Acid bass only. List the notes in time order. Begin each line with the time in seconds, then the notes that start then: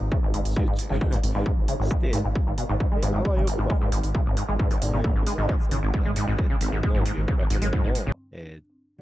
0.12 C#3
0.23 G#1
0.34 G#2
0.56 G#2
0.68 G#2
0.90 C#3
1.01 G#1
1.12 G#2
1.35 G#2
1.46 G#2
1.68 C#3
1.80 G#1
1.91 G#2
2.13 G#2
2.24 G#2
2.47 G#2
2.58 B2
2.69 G#2
2.80 G#2
2.92 G#3
3.03 G#2
3.14 G#2
3.36 C#3
3.47 G#1
3.59 G#2
3.70 G#3
3.81 G#2
3.92 G#2
4.15 C#3
4.26 G#1
4.37 G#2
4.48 G#3
4.59 G#2
4.71 G#2
4.93 C#3
5.04 G#1
5.16 G#2
5.27 G#3
5.38 G#2
5.49 G#2
5.71 C#3
5.83 G#1
5.94 G#2
6.05 G#3
6.16 G#2
6.28 G#2
6.50 C#3
6.61 G#1
6.72 G#2
6.83 G#3
6.95 G#2
7.06 G#2
7.28 C#3
7.39 G#1
7.50 G#2
7.62 G#3
7.73 G#2
7.84 G#2
8.06 C#3